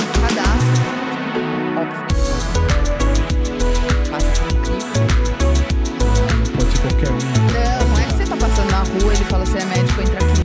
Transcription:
Already playing: supersaw synth D#3 F#3 A3 B3 F#4, riser
0.00 snare, open hi-hat, shaker
0.15 sub bass B1, tine electric piano B3 D#4 F#4 G#4, snare, shaker
0.30 snare, closed hi-hat, shaker
0.45 sub bass B1, snare, shaker
0.60 sub bass B2, open hi-hat, shaker
0.75 shaker
1.35 tine electric piano B3 D#4 F#4 A4
2.10 sub bass E1, supersaw synth D3 E3 G#3 B3 E4, tine electric piano B3 D4 E4 G#4 B4, analog synth lead C#5, kick, closed hi-hat, crash, impact, shaker
2.25 shaker
2.40 open hi-hat, shaker
2.55 sub bass E2, tine electric piano B3 D4 E4 G#4 B4, analog synth lead B4, shaker
2.70 sub bass E1, analog synth lead D5, kick, clap, closed hi-hat, shaker
2.85 shaker
3.00 sub bass G#1, tine electric piano B3 D4 E4 G#4 B4, analog synth lead C#5, open hi-hat, shaker
3.15 shaker
3.30 tine electric piano B3 D4 E4 G#4 B4, kick, closed hi-hat, shaker
3.45 shaker
3.60 sub bass E1, analog synth lead B4, open hi-hat, shaker
3.75 shaker
3.90 tine electric piano B3 D4 E4 G#4 D5, kick, clap, closed hi-hat, shaker
4.05 shaker
4.20 sub bass E1, open hi-hat, shaker
4.35 shaker
4.50 sub bass A1, supersaw synth C#3 F#3 A3, tine electric piano B3 C#4 E4 F#4 A4, analog synth lead B4, kick, closed hi-hat, shaker
4.65 shaker
4.80 open hi-hat, shaker
4.95 sub bass A2, tine electric piano B3 C#4 E4 F#4 A4, analog synth lead C#5, shaker
5.10 sub bass A1, analog synth lead B4, kick, clap, closed hi-hat, shaker
5.25 shaker
5.40 sub bass C#2, tine electric piano B3 C#4 E4 F#4 A4, analog synth lead C#5, open hi-hat, shaker
5.55 shaker
5.70 tine electric piano B3 C#4 E4 F#4 A4, kick, closed hi-hat, shaker
5.85 shaker
6.00 sub bass A1, analog synth lead B4, open hi-hat, shaker
6.15 shaker
6.30 tine electric piano B3 C#4 E4 F#4 A4, kick, clap, closed hi-hat, shaker
6.45 shaker
6.60 sub bass E1, open hi-hat, shaker
6.75 shaker
6.90 sub bass A1, supersaw synth E3 C#4 F#4, tine electric piano A3 C#4 E4 F#4 A4, analog synth lead B4, kick, closed hi-hat, shaker
7.05 shaker
7.20 open hi-hat, shaker
7.35 sub bass A2, tine electric piano A3 C#4 E4 F#4 A4, analog synth lead A4, shaker
7.50 sub bass A1, analog synth lead C#5, kick, clap, closed hi-hat, shaker
7.65 shaker
7.80 sub bass C#2, tine electric piano A3 C#4 E4 F#4 A4, analog synth lead B4, open hi-hat, shaker
7.95 shaker
8.10 tine electric piano A3 C#4 E4 F#4 A4, kick, closed hi-hat, shaker
8.25 shaker
8.40 sub bass A1, analog synth lead A4, open hi-hat, shaker
8.55 shaker
8.70 tine electric piano A3 C#4 E4 F#4 A4, kick, clap, closed hi-hat, shaker
8.85 shaker
9.00 sub bass F#1, open hi-hat, shaker
9.15 shaker
9.30 sub bass B1, supersaw synth D#3 B3, tine electric piano A3 B3 D#4 F#4 A4, analog synth lead A4, kick, closed hi-hat, shaker
9.45 shaker
9.60 open hi-hat, shaker
9.75 sub bass B2, tine electric piano A3 B3 D#4 F#4 B4, analog synth lead B4, shaker
9.90 sub bass B1, analog synth lead A4, kick, clap, closed hi-hat, shaker
10.05 shaker
10.20 sub bass D#2, tine electric piano A3 B3 D#4 F#4 B4, analog synth lead B4, open hi-hat, shaker
10.35 shaker

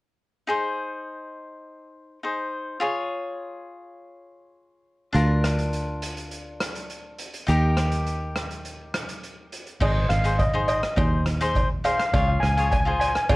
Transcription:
0.47 cavaquinho D#4 G#4 C5
2.23 cavaquinho D#4 G#4 C5
2.80 cavaquinho F4 G#4 C#5
5.13 fingered electric bass D2, cavaquinho D4 F4 A#4, closed hi-hat
5.44 cross-stick, closed hi-hat
5.58 closed hi-hat
5.73 closed hi-hat
6.02 closed hi-hat
6.17 closed hi-hat
6.31 closed hi-hat
6.60 cross-stick, closed hi-hat
6.75 closed hi-hat
6.90 closed hi-hat
7.18 closed hi-hat
7.34 closed hi-hat
7.47 fingered electric bass D#2, cavaquinho D#4 G4 A#4, closed hi-hat
7.77 cross-stick, closed hi-hat
7.92 closed hi-hat
8.07 closed hi-hat
8.36 cross-stick, closed hi-hat
8.51 closed hi-hat
8.65 closed hi-hat
8.94 cross-stick, closed hi-hat
9.09 closed hi-hat
9.23 closed hi-hat
9.52 closed hi-hat
9.67 closed hi-hat
9.80 fingered electric bass G#1, cavaquinho D#4 G#4 C5, steel pan D#5, kick, crash, cowbell
10.09 fingered electric bass G#1, steel pan F5, cross-stick, closed hi-hat
10.24 cavaquinho D#4 G#4 C5, closed hi-hat
10.39 steel pan D#5, kick, closed hi-hat, cowbell
10.54 cavaquinho D#4 G#4 C5
10.68 steel pan D#5, closed hi-hat, cowbell
10.83 cross-stick, closed hi-hat
10.96 fingered electric bass D#2, cavaquinho D#4 G#4 C5, kick, closed hi-hat, cowbell
11.26 cross-stick, closed hi-hat
11.41 cavaquinho D#4 G#4 C5, closed hi-hat
11.55 kick, closed hi-hat, cowbell
11.84 cavaquinho D#4 G#4 C5, steel pan F5, closed hi-hat, cowbell
11.91 steel pan F5
11.98 steel pan F5, cross-stick, closed hi-hat
12.06 steel pan F5
12.13 fingered electric bass C#2, cavaquinho F4 G#4 C#5, steel pan F5, kick, closed hi-hat, cowbell
12.20 steel pan F5
12.28 steel pan F5
12.40 fingered electric bass C#2, steel pan G#5, cross-stick, closed hi-hat
12.49 steel pan G#5
12.57 cavaquinho F4 G#4 C#5, steel pan G#5, closed hi-hat
12.65 steel pan G#5
12.71 steel pan G#5, kick, closed hi-hat, cowbell
12.80 steel pan G#5
12.85 cavaquinho F4 G#4 C5, steel pan G#5
12.99 steel pan G#5, closed hi-hat, cowbell
13.08 steel pan G#5
13.15 steel pan G#5, cross-stick, closed hi-hat
13.23 steel pan G#5
13.29 fingered electric bass G#1, cavaquinho F4 G#4 C#5, steel pan G#5, kick, closed hi-hat, cowbell

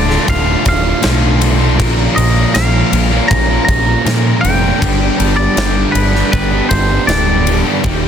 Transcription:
Already playing: picked electric bass D1, distorted electric guitar A2, clean electric guitar D5
0.07 distorted electric guitar D3 A3 F4, snare
0.28 picked electric bass D1, clean electric guitar F5, kick, ride
0.44 distorted electric guitar D3 A3 F4
0.64 picked electric bass D1, distorted electric guitar A2 D3 A3 F4, muted distorted electric guitar stroke, kick, ride
0.69 clean electric guitar F5
0.83 distorted electric guitar D3 A3 F4
1.01 picked electric bass B1, distorted electric guitar D2 A2 D3 A3 F4, snare, ride
1.20 distorted electric guitar D3 A3 F4
1.40 distorted electric guitar A2 D3 A3 F4, ride
1.58 distorted electric guitar D3 A3 F4
1.76 picked electric bass A#1, distorted electric guitar A#2 F3 A#3 C#4 F4 A#4, kick, ride
2.15 picked electric bass A#1, distorted electric guitar A#3 C#4 F4 A#4, clean electric guitar D#5, ride
2.54 picked electric bass A#1, distorted electric guitar A#2 F3 A#3 C#4 F4 A#4, clean electric guitar F5, snare, ride
2.72 distorted electric guitar A#3 C#4 F4 A#4
2.91 picked electric bass A#1, distorted electric guitar A#3 C#4 F4 A#4, muted distorted electric guitar stroke, ride
3.10 distorted electric guitar A#3 C#4 F4 A#4
3.28 picked electric bass A#1, clean electric guitar A#5, kick, ride
3.49 distorted electric guitar A#3 C#4 F4 A#4
3.65 picked electric bass A#1, distorted electric guitar A#3 C#4, clean electric guitar A#5, muted distorted electric guitar stroke, kick, ride
3.69 distorted electric guitar F4 A#4
3.86 distorted electric guitar A#3 C#4 F4 A#4
4.05 distorted electric guitar A#2 F3 A#3 C#4 F4 A#4, picked electric bass A#2, snare, ride
4.23 distorted electric guitar A#3 C#4 F4 A#4
4.41 picked electric bass F1, distorted electric guitar A#3 C#4 F4 A#4, clean electric guitar G5, ride
4.60 distorted electric guitar A#3 C#4 F4 A#4
4.79 picked electric bass G1, distorted electric guitar G2 D3 G3 B3 D4 G4, kick, ride
5.18 picked electric bass G1, distorted electric guitar G3 B3 D4 G4, ride
5.37 clean electric guitar D5
5.57 picked electric bass G1, distorted electric guitar G2 D3 G3 B3 D4 G4, snare, ride
5.74 distorted electric guitar G3 B3 D4 G4
5.92 picked electric bass G1, distorted electric guitar G3 B3 D4, clean electric guitar B4, muted distorted electric guitar stroke, ride
5.96 distorted electric guitar G4
6.13 distorted electric guitar G3 B3 D4 G4, snare
6.32 picked electric bass G1, clean electric guitar B4, kick, ride
6.51 distorted electric guitar G3 B3 D4 G4
6.69 picked electric bass G1, distorted electric guitar G3 B3, clean electric guitar C5, muted distorted electric guitar stroke, kick, ride
6.73 distorted electric guitar D4 G4
6.90 distorted electric guitar G3 B3 D4 G4
7.07 picked electric bass D1, distorted electric guitar G2 D3 G3 B3 D4 G4, clean electric guitar D5, snare, ride
7.27 distorted electric guitar G3 B3 D4 G4
7.45 distorted electric guitar G3 B3 D4 G4, ride
7.63 distorted electric guitar G3 B3 D4 G4
7.81 picked electric bass D#1, distorted electric guitar D#2 A#2 D#3 G3 G4, kick, ride

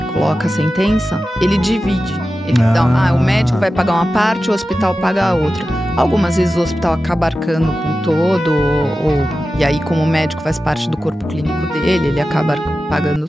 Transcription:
Already playing: reed electric piano F#3 G#3 B3 D#4, overdriven electric guitar F#4, trumpet F#4
0.16 fingered electric bass G#2
0.39 trumpet B4, overdriven electric guitar B4
0.77 muted fingered electric bass stroke
0.86 fingered electric bass G#1, trumpet D#5, overdriven electric guitar D#5
1.12 fingered electric bass G#2
1.23 trumpet B4, overdriven electric guitar B4
1.36 fingered electric bass B1
1.49 fingered electric bass D#2
1.59 fingered electric bass F#1, reed electric piano F#3 G#3 A#3 B3 F4, trumpet G#4, overdriven electric guitar G#4
1.82 fingered electric bass B1, reed electric piano F#3 A3 B3 D4 C#5, trumpet F#4, overdriven electric guitar F#4
2.08 fingered electric bass F#2
2.21 trumpet D4, overdriven electric guitar D4
2.79 fingered electric bass E2, reed electric piano F#3 G#3 B3 D4 E4
3.03 fingered electric bass E2
3.28 fingered electric bass D2
3.52 reed electric piano F#3 G#3 B3 D4 F#4
3.75 fingered electric bass F#2, reed electric piano F#3 G#3 A#3 C#4 F5, trumpet F#4, overdriven electric guitar F#4
4.00 fingered electric bass F#3
4.22 trumpet A#4, overdriven electric guitar A#4
4.62 muted fingered electric bass stroke
4.70 fingered electric bass F#2, trumpet C#5, overdriven electric guitar C#5
4.98 fingered electric bass F#3
5.07 trumpet A#4, overdriven electric guitar A#4
5.21 fingered electric bass A#2
5.33 fingered electric bass C#2
5.43 fingered electric bass F2, reed electric piano F#3 G#3 A#3 C#4 F#4, trumpet G#4, overdriven electric guitar G#4
5.66 fingered electric bass A#1, reed electric piano E3 G#3 A#3 C#4 E4, trumpet F#4, overdriven electric guitar F#4
5.92 fingered electric bass E2
6.04 trumpet E4, overdriven electric guitar E4
6.64 fingered electric bass D#2, reed electric piano D#3 G3 A#3 C#4 E4
6.89 fingered electric bass D#2, reed electric piano D#5
7.12 fingered electric bass A#1, reed electric piano G5
7.35 reed electric piano D#3 G3 A#3 C#4 D#4
7.60 fingered electric bass G#1, reed electric piano C#3 F#3 A#3 B3 D#4, trumpet F#4, overdriven electric guitar F#4
7.86 fingered electric bass G#2
8.10 trumpet A#4, overdriven electric guitar A#4
8.35 trumpet B4, overdriven electric guitar B4
8.47 muted fingered electric bass stroke
8.58 fingered electric bass G#1
8.82 fingered electric bass G#2, trumpet D#4, overdriven electric guitar D#4
9.07 fingered electric bass B1, trumpet F#4, overdriven electric guitar F#4
9.19 fingered electric bass D#2
9.29 fingered electric bass G#1, reed electric piano C#3 F#3 A#3 B3 D#4, overdriven electric guitar D#4, trumpet D#4
9.45 trumpet D4, overdriven electric guitar D4
9.53 fingered electric bass A#1, reed electric piano D3 F3 G#3 A#3 D4
9.78 fingered electric bass F2
10.50 fingered electric bass A#1
10.73 fingered electric bass A#2, reed electric piano G#5
10.97 fingered electric bass G#2, reed electric piano F5
11.21 fingered electric bass F2, reed electric piano D3 F3 G#3 A#3 D4 D#5
11.45 fingered electric bass D#2, reed electric piano D#3 F#3 A#3 C#4 F4, overdriven electric guitar F#4, trumpet F#4
11.70 trumpet A#4, overdriven electric guitar A#4
11.82 fingered electric bass D#2, reed electric piano D#3 F#3 A#3 C#4 F4
12.06 fingered electric bass A#1
12.18 trumpet G#4, overdriven electric guitar G#4
12.30 fingered electric bass D#3
12.65 fingered electric bass D#2, reed electric piano D#3 F#3 A#3 C#4 D#4
12.79 muted fingered electric bass stroke
12.89 fingered electric bass F#2, overdriven electric guitar F#4, trumpet F#4

